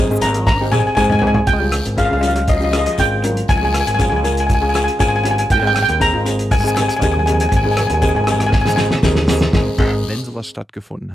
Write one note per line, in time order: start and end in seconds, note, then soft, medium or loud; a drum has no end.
0.00 0.23 G#5 loud
0.10 0.20 G#1 medium
0.10 0.40 C4 medium
0.10 0.40 D#4 medium
0.10 0.40 G#4 medium
0.21 0.86 G#1 medium
0.21 0.45 A#5 medium
0.21 closed hi-hat medium
0.21 short guiro medium
0.34 closed hi-hat medium
0.46 0.58 A#5 medium
0.46 kick loud
0.46 snare medium
0.46 long guiro medium
0.61 0.68 C4 medium
0.61 0.68 D#4 medium
0.61 0.68 G4 medium
0.72 0.88 C4 medium
0.72 0.88 D#4 medium
0.72 0.88 G#4 medium
0.72 0.78 G#5 medium
0.72 high tom medium
0.72 short guiro medium
0.80 0.86 G#5 medium
0.87 0.94 G#5 medium
0.95 1.40 G#2 medium
0.95 1.13 C4 medium
0.95 1.13 D#4 medium
0.95 1.13 G#4 medium
0.95 0.97 G#5 medium
0.95 1.00 G#5 medium
0.95 kick medium
0.95 mid tom medium
0.95 short guiro medium
1.01 1.03 G#5 medium
1.01 1.08 G#5 medium
1.10 1.12 G#5 medium
1.10 1.18 G#5 medium
1.10 mid tom medium
1.19 1.45 C4 medium
1.19 1.45 D#4 medium
1.19 1.26 G#5 medium
1.19 floor tom loud
1.23 1.45 G#4 medium
1.23 1.34 G#5 medium
1.34 1.43 G#5 medium
1.34 floor tom loud
1.47 1.80 C#2 medium
1.47 1.99 G5 medium
1.47 kick loud
1.47 closed hi-hat medium
1.47 long guiro medium
1.59 1.82 C#4 medium
1.59 1.83 F4 medium
1.59 1.83 G#4 medium
1.72 cross-stick medium
1.72 closed hi-hat medium
1.85 2.07 G#1 medium
1.85 closed hi-hat medium
1.97 2.05 C#4 medium
1.97 2.05 F4 medium
1.97 2.05 G#4 medium
1.97 2.04 F5 medium
1.97 kick medium
1.97 closed hi-hat medium
1.97 short guiro medium
2.05 2.12 F5 medium
2.10 2.85 C#2 medium
2.10 2.18 C#4 medium
2.10 2.18 F4 medium
2.10 2.18 G#4 medium
2.10 2.20 F5 medium
2.21 2.45 C#4 medium
2.21 2.45 F4 medium
2.21 2.45 G4 medium
2.21 2.27 F5 medium
2.21 closed hi-hat medium
2.21 short guiro medium
2.28 2.35 F5 medium
2.36 2.43 F5 soft
2.36 closed hi-hat medium
2.47 2.56 D#5 medium
2.47 kick loud
2.47 closed hi-hat medium
2.47 long guiro medium
2.57 2.68 C#4 medium
2.57 2.68 F4 medium
2.57 2.68 G4 medium
2.57 2.63 D#5 medium
2.64 2.70 D#5 medium
2.72 2.88 C#4 medium
2.72 2.89 F4 medium
2.72 2.89 G#4 medium
2.72 2.78 D#5 medium
2.72 cross-stick medium
2.72 closed hi-hat medium
2.72 short guiro medium
2.79 2.86 D#5 medium
2.86 2.94 D#5 medium
2.86 closed hi-hat medium
2.98 3.41 G#1 medium
2.98 3.14 C#4 medium
2.98 3.14 F4 medium
2.98 3.14 G#4 medium
2.98 3.51 G5 medium
2.98 kick medium
2.98 closed hi-hat medium
2.98 short guiro medium
3.23 3.46 C#4 medium
3.23 3.46 F4 medium
3.23 3.47 A#4 medium
3.23 closed hi-hat medium
3.37 closed hi-hat medium
3.48 3.81 C#2 medium
3.48 3.56 G#5 medium
3.48 kick loud
3.48 closed hi-hat medium
3.48 long guiro medium
3.57 3.64 G#5 medium
3.62 3.84 C#4 medium
3.62 3.84 F4 medium
3.62 3.84 G#4 medium
3.62 3.71 G#5 medium
3.73 3.79 G#5 medium
3.73 cross-stick medium
3.73 closed hi-hat medium
3.80 3.86 G#5 medium
3.87 4.08 G#1 medium
3.87 3.93 G#5 medium
3.87 closed hi-hat medium
3.95 4.00 G#5 medium
3.99 4.07 C#4 medium
3.99 4.06 F4 medium
3.99 4.07 G#4 medium
3.99 4.08 G#5 medium
3.99 kick medium
3.99 closed hi-hat medium
3.99 short guiro medium
4.10 4.87 C#2 medium
4.10 4.19 C#4 medium
4.10 4.19 F4 medium
4.10 4.19 G#4 medium
4.10 4.15 G#5 medium
4.16 4.23 G#5 medium
4.23 4.47 C#4 medium
4.23 4.46 F4 medium
4.23 4.47 A#4 medium
4.23 4.31 G#5 medium
4.23 closed hi-hat medium
4.23 short guiro medium
4.32 4.39 G#5 soft
4.37 4.45 G#5 medium
4.37 closed hi-hat medium
4.47 4.53 G#5 medium
4.47 kick loud
4.47 closed hi-hat medium
4.47 long guiro medium
4.55 4.61 G#5 medium
4.61 4.69 C#4 medium
4.61 4.69 F4 medium
4.61 4.69 G#4 medium
4.61 4.68 G#5 medium
4.69 4.75 G#5 medium
4.74 4.90 C#4 medium
4.74 4.90 F4 medium
4.74 4.90 G#4 medium
4.74 4.83 G#5 medium
4.74 cross-stick medium
4.74 closed hi-hat medium
4.74 short guiro medium
4.84 4.92 G#5 medium
4.88 closed hi-hat medium
4.99 5.43 G#1 medium
4.99 5.15 C#4 medium
4.99 5.15 F4 medium
4.99 5.15 G#4 medium
4.99 5.07 G#5 medium
4.99 kick medium
4.99 closed hi-hat medium
4.99 short guiro medium
5.08 5.15 G#5 medium
5.16 5.22 G#5 medium
5.24 5.47 C#4 medium
5.24 5.47 F4 medium
5.24 5.48 G4 medium
5.24 5.30 G#5 medium
5.24 closed hi-hat medium
5.31 5.38 G#5 medium
5.38 5.46 G#5 medium
5.38 closed hi-hat medium
5.50 5.83 G#1 medium
5.50 5.59 G5 loud
5.50 kick loud
5.50 closed hi-hat medium
5.50 long guiro medium
5.60 5.85 C4 medium
5.60 5.85 D#4 medium
5.60 5.86 G#4 medium
5.60 5.66 G5 medium
5.67 5.73 G5 medium
5.75 5.81 G5 medium
5.75 cross-stick medium
5.75 closed hi-hat medium
5.82 5.88 G5 medium
5.89 6.10 D#2 loud
5.89 5.96 G5 medium
5.89 closed hi-hat medium
6.00 6.08 C4 medium
6.00 6.08 D#4 medium
6.00 6.08 G#4 medium
6.00 6.53 A#5 loud
6.00 kick medium
6.00 closed hi-hat medium
6.00 short guiro medium
6.13 6.88 G#1 medium
6.13 6.20 C4 medium
6.13 6.21 D#4 medium
6.13 6.21 F4 medium
6.25 6.48 C4 medium
6.25 6.48 D#4 medium
6.25 6.49 G#4 medium
6.25 closed hi-hat medium
6.25 short guiro medium
6.39 closed hi-hat medium
6.51 6.58 G#5 medium
6.51 kick loud
6.51 closed hi-hat medium
6.51 long guiro medium
6.60 6.71 C4 medium
6.60 6.71 D#4 medium
6.60 6.67 G#5 medium
6.64 6.71 G#4 medium
6.64 6.73 G#5 medium
6.75 6.91 C4 medium
6.75 6.92 D#4 medium
6.75 6.92 G4 medium
6.75 6.81 G#5 medium
6.75 cross-stick medium
6.75 closed hi-hat medium
6.75 short guiro medium
6.82 6.87 G#5 medium
6.88 6.95 G#5 medium
6.88 closed hi-hat medium
6.97 7.03 G#5 medium
7.01 7.44 D#2 medium
7.01 7.17 C4 medium
7.01 7.17 D#4 medium
7.01 7.17 G#4 medium
7.01 7.10 G#5 medium
7.01 kick medium
7.01 closed hi-hat medium
7.01 short guiro medium
7.12 7.18 G#5 medium
7.19 7.25 G#5 medium
7.26 7.50 C4 medium
7.26 7.50 D#4 medium
7.26 7.50 G#4 medium
7.26 7.33 G#5 medium
7.26 closed hi-hat medium
7.34 7.40 G#5 medium
7.40 7.48 G#5 medium
7.40 closed hi-hat medium
7.49 7.84 G#1 medium
7.49 7.55 G#5 medium
7.49 kick loud
7.49 closed hi-hat medium
7.49 long guiro medium
7.57 7.62 G#5 medium
7.64 7.87 C4 medium
7.64 7.87 D#4 medium
7.64 7.88 G#4 medium
7.64 7.70 G#5 medium
7.71 7.78 G#5 medium
7.77 7.86 G#5 medium
7.77 cross-stick loud
7.77 closed hi-hat medium
7.87 8.11 D#2 medium
7.87 7.93 G#5 medium
7.87 closed hi-hat medium
7.94 8.01 G#5 medium
8.02 8.10 C4 medium
8.02 8.10 D#4 medium
8.02 8.10 G#4 medium
8.02 8.08 G#5 medium
8.02 kick medium
8.02 closed hi-hat medium
8.02 short guiro medium
8.09 8.15 G#5 medium
8.14 8.90 G#1 medium
8.14 8.22 C4 medium
8.14 8.22 D#4 medium
8.14 8.22 G#4 medium
8.14 8.23 G#5 medium
8.24 8.50 C4 medium
8.24 8.50 D#4 medium
8.24 8.50 G4 medium
8.24 8.31 G#5 medium
8.24 cross-stick medium
8.24 closed hi-hat medium
8.24 short guiro medium
8.32 8.38 G#5 medium
8.39 8.45 G#5 medium
8.39 cross-stick medium
8.39 closed hi-hat medium
8.46 8.53 G#5 medium
8.52 8.60 G#5 medium
8.52 kick loud
8.52 snare medium
8.52 long guiro medium
8.61 8.73 C4 medium
8.61 8.68 G#5 medium
8.65 8.73 D#4 medium
8.65 8.73 G#4 medium
8.65 8.75 G#5 medium
8.65 snare medium
8.76 8.93 C4 medium
8.76 8.93 D#4 medium
8.76 8.94 G#4 medium
8.76 8.83 G#5 medium
8.76 snare medium
8.76 short guiro medium
8.91 snare medium
9.03 9.46 D#2 medium
9.03 9.18 C4 medium
9.03 9.18 D#4 medium
9.03 9.19 G#4 loud
9.03 kick medium
9.03 snare medium
9.03 short guiro medium
9.15 snare medium
9.28 9.51 C4 medium
9.28 9.51 D#4 medium
9.28 9.51 G#4 medium
9.28 snare medium
9.41 snare medium
9.53 9.67 G#1 medium
9.53 9.68 C4 medium
9.53 9.68 D#4 medium
9.53 9.68 G#4 medium
9.53 kick loud
9.53 snare loud
9.53 long guiro medium
9.78 10.02 G#1 medium
9.78 10.02 C4 medium
9.78 10.02 D#4 medium
9.78 10.02 G#4 medium
9.78 kick loud
9.78 crash medium
9.78 long guiro medium